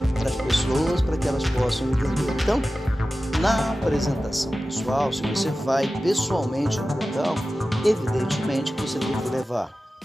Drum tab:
HH |--o---o---o---o-|--o---o---oo--o-|----------------|----------------|
SH |----------------|----------------|--xxxxxxxxxxxxxx|x-xxxxxxxxxxxxxx|
CP |----x-------x---|----x-------x---|----------------|----------------|
SD |-r-rr--r--r--rr-|-r-rr-rr--r---r-|-o----o---o-o---|-o---------o-oo-|
BD |o---o---o---o---|o---o---o---o---|----------------|----------------|

HH |----------------|
SH |x-xxxxxxxxxxxxxx|
CP |----------------|
SD |-o----o---o-o---|
BD |----------------|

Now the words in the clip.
para as pessoas para que elas possam entender. Então, na apresentação pessoal, se você vai pessoalmente no local, Evidentemente que você tem que levar